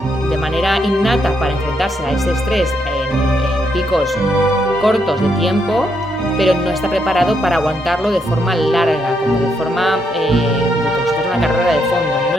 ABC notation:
X:1
M:4/4
L:1/8
Q:1/4=58
K:Gm
V:1 name="Violin section"
e' c' e' c' e' c' e' c' | d' =b d' b e' c' e' c' | b g b g b g b g |]
V:2 name="Violin section"
[cg] e [cg] e [cg] e [cg] e | [dg] f [dg] f [cg] e [cg] e | [Bg] [db] [Bg] [db] [Bg] [db] [Bg] [db] |]
V:3 name="Viola section"
G3 B c2 d c | =B G F E4 z | G3 A B2 c2 |]
V:4 name="Cello section" clef=bass
C,2 C,2 C,2 C,2 | G,,2 G,,2 C,2 C,2 | B,,2 B,,2 B,,2 B,,2 |]
V:5 name="Double bass section" clef=bass
C,,2 C,,2 C,,2 C,,2 | G,,,2 G,,,2 C,,2 C,,2 | B,,,2 B,,,2 B,,,2 B,,,2 |]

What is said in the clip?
de manera innata para enfrentarse a ese estrés en, picos cortos de tiempo, pero no está preparado para aguantarlo de forma larga, como de forma, eh, como si fuera una carrera de fondo, no